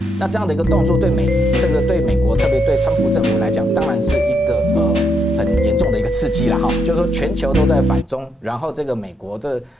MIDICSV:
0, 0, Header, 1, 6, 480
1, 0, Start_track
1, 0, Tempo, 862069
1, 361, Time_signature, 4, 2, 24, 8
1, 4473, End_track
2, 0, Start_track
2, 0, Title_t, "Vibraphone"
2, 0, Program_c, 0, 11
2, 374, Note_on_c, 0, 71, 57
2, 704, Note_off_c, 0, 71, 0
2, 712, Note_on_c, 0, 72, 62
2, 841, Note_off_c, 0, 72, 0
2, 854, Note_on_c, 0, 71, 59
2, 1333, Note_on_c, 0, 73, 69
2, 1339, Note_off_c, 0, 71, 0
2, 2296, Note_on_c, 0, 74, 72
2, 2310, Note_off_c, 0, 73, 0
2, 3045, Note_on_c, 0, 71, 47
2, 3061, Note_off_c, 0, 74, 0
2, 3090, Note_off_c, 0, 71, 0
2, 3104, Note_on_c, 0, 72, 67
2, 3249, Note_off_c, 0, 72, 0
2, 3251, Note_on_c, 0, 71, 58
2, 4033, Note_off_c, 0, 71, 0
2, 4473, End_track
3, 0, Start_track
3, 0, Title_t, "Tine electric piano"
3, 0, Program_c, 1, 4
3, 0, Control_c, 1, 64, 127
3, 0, Note_on_c, 1, 57, 45
3, 0, Note_on_c, 1, 59, 34
3, 0, Note_on_c, 1, 62, 30
3, 0, Note_on_c, 1, 64, 37
3, 0, Note_on_c, 1, 65, 46
3, 358, Note_off_c, 1, 57, 0
3, 365, Note_off_c, 1, 59, 0
3, 367, Control_c, 1, 64, 0
3, 370, Note_off_c, 1, 62, 0
3, 373, Note_off_c, 1, 65, 0
3, 373, Note_on_c, 1, 55, 45
3, 374, Note_off_c, 1, 64, 0
3, 377, Note_on_c, 1, 47, 42
3, 381, Note_on_c, 1, 64, 48
3, 382, Note_on_c, 1, 62, 43
3, 450, Control_c, 1, 64, 127
3, 1323, Note_off_c, 1, 55, 0
3, 1323, Control_c, 1, 64, 0
3, 1325, Note_off_c, 1, 47, 0
3, 1327, Note_off_c, 1, 62, 0
3, 1327, Note_off_c, 1, 64, 0
3, 1430, Control_c, 1, 64, 127
3, 1656, Note_on_c, 1, 55, 44
3, 1659, Note_on_c, 1, 59, 43
3, 1661, Note_on_c, 1, 61, 41
3, 1664, Note_on_c, 1, 64, 48
3, 1818, Note_on_c, 1, 69, 36
3, 2058, Note_on_c, 1, 67, 41
3, 2187, Note_off_c, 1, 69, 0
3, 2280, Note_off_c, 1, 55, 0
3, 2281, Note_off_c, 1, 59, 0
3, 2282, Note_off_c, 1, 61, 0
3, 2282, Control_c, 1, 64, 0
3, 2284, Note_off_c, 1, 64, 0
3, 2363, Control_c, 1, 64, 127
3, 2383, Note_off_c, 1, 67, 0
3, 2582, Note_on_c, 1, 53, 49
3, 2605, Note_on_c, 1, 57, 42
3, 2625, Note_on_c, 1, 60, 42
3, 2647, Note_on_c, 1, 64, 53
3, 3224, Note_off_c, 1, 53, 0
3, 3235, Note_off_c, 1, 57, 0
3, 3241, Control_c, 1, 64, 0
3, 3245, Note_off_c, 1, 60, 0
3, 3256, Note_off_c, 1, 64, 0
3, 3343, Control_c, 1, 64, 127
3, 3534, Note_on_c, 1, 53, 43
3, 3556, Note_on_c, 1, 57, 38
3, 3579, Note_on_c, 1, 59, 37
3, 3596, Note_on_c, 1, 64, 45
3, 4185, Note_off_c, 1, 53, 0
3, 4195, Note_off_c, 1, 57, 0
3, 4198, Note_off_c, 1, 64, 0
3, 4201, Note_on_c, 1, 55, 49
3, 4201, Note_on_c, 1, 60, 48
3, 4203, Note_on_c, 1, 71, 58
3, 4204, Note_on_c, 1, 62, 45
3, 4204, Note_on_c, 1, 64, 46
3, 4205, Control_c, 1, 64, 0
3, 4207, Note_off_c, 1, 59, 0
3, 4313, Control_c, 1, 64, 127
3, 4473, Note_off_c, 1, 55, 0
3, 4473, Note_off_c, 1, 60, 0
3, 4473, Note_off_c, 1, 62, 0
3, 4473, Note_off_c, 1, 64, 0
3, 4473, Note_off_c, 1, 71, 0
3, 4473, End_track
4, 0, Start_track
4, 0, Title_t, "Upright bass"
4, 0, Program_c, 2, 32
4, 0, Note_on_c, 2, 43, 61
4, 334, Note_off_c, 2, 43, 0
4, 355, Note_on_c, 2, 36, 63
4, 1141, Note_off_c, 2, 36, 0
4, 1161, Note_on_c, 2, 35, 53
4, 1304, Note_off_c, 2, 35, 0
4, 1307, Note_on_c, 2, 33, 63
4, 2096, Note_off_c, 2, 33, 0
4, 2268, Note_on_c, 2, 38, 63
4, 3056, Note_off_c, 2, 38, 0
4, 3079, Note_on_c, 2, 38, 52
4, 3222, Note_off_c, 2, 38, 0
4, 3231, Note_on_c, 2, 31, 65
4, 4175, Note_off_c, 2, 31, 0
4, 4197, Note_on_c, 2, 36, 66
4, 4473, Note_off_c, 2, 36, 0
4, 4473, End_track
5, 0, Start_track
5, 0, Title_t, "Muted upright bass strokes"
5, 2119, Note_on_c, 9, 29, 30
5, 2175, Note_off_c, 9, 29, 0
5, 4473, End_track
6, 0, Start_track
6, 0, Title_t, "Drums"
6, 368, Note_on_c, 9, 25, 26
6, 852, Note_on_c, 9, 38, 36
6, 852, Note_on_c, 9, 44, 46
6, 908, Note_off_c, 9, 38, 0
6, 908, Note_off_c, 9, 44, 0
6, 1326, Note_off_c, 9, 25, 0
6, 1326, Note_on_c, 9, 25, 30
6, 1326, Note_on_c, 9, 38, 25
6, 1382, Note_off_c, 9, 38, 0
6, 1800, Note_on_c, 9, 38, 35
6, 1800, Note_on_c, 9, 44, 45
6, 1856, Note_off_c, 9, 38, 0
6, 1856, Note_off_c, 9, 44, 0
6, 2119, Note_on_c, 9, 38, 25
6, 2175, Note_off_c, 9, 38, 0
6, 2276, Note_off_c, 9, 25, 0
6, 2276, Note_on_c, 9, 25, 31
6, 2276, Note_on_c, 9, 38, 23
6, 2331, Note_off_c, 9, 38, 0
6, 2755, Note_on_c, 9, 38, 36
6, 2755, Note_on_c, 9, 44, 47
6, 2811, Note_off_c, 9, 38, 0
6, 2811, Note_off_c, 9, 44, 0
6, 3236, Note_off_c, 9, 25, 0
6, 3236, Note_on_c, 9, 25, 33
6, 3725, Note_on_c, 9, 38, 34
6, 3725, Note_on_c, 9, 44, 39
6, 3780, Note_off_c, 9, 38, 0
6, 3780, Note_off_c, 9, 44, 0
6, 4201, Note_off_c, 9, 25, 0
6, 4201, Note_on_c, 9, 25, 43
6, 4201, Note_on_c, 9, 38, 37
6, 4257, Note_off_c, 9, 38, 0
6, 4473, Note_off_c, 9, 25, 0
6, 4473, End_track
0, 0, End_of_file